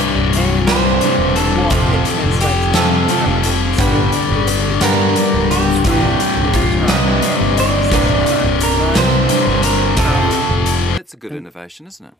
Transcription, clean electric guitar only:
0.67 1.36 C5 medium
1.36 2.41 A4 medium
2.41 2.75 G4 medium
2.75 3.48 A4 medium
4.84 5.50 A#4 medium
5.51 6.50 G4 medium
6.56 6.90 F4 medium
6.89 7.59 D#5 loud
7.60 8.58 D5 medium
8.63 8.97 A#4 medium
8.98 9.64 C5 loud
9.64 9.98 A#4 medium
9.98 10.71 A4 medium

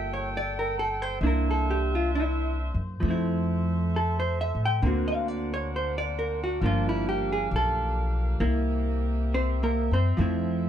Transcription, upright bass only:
0.00 1.17 G1 medium
1.21 2.70 C2 medium
2.74 3.00 F#2 medium
3.03 4.50 F2 medium
4.55 4.80 A2 soft
4.82 6.58 D2 medium
6.62 7.47 G1 medium
7.51 8.36 B1 medium
8.40 9.87 C2 medium
9.91 10.17 F#2 medium
10.18 10.69 F2 medium

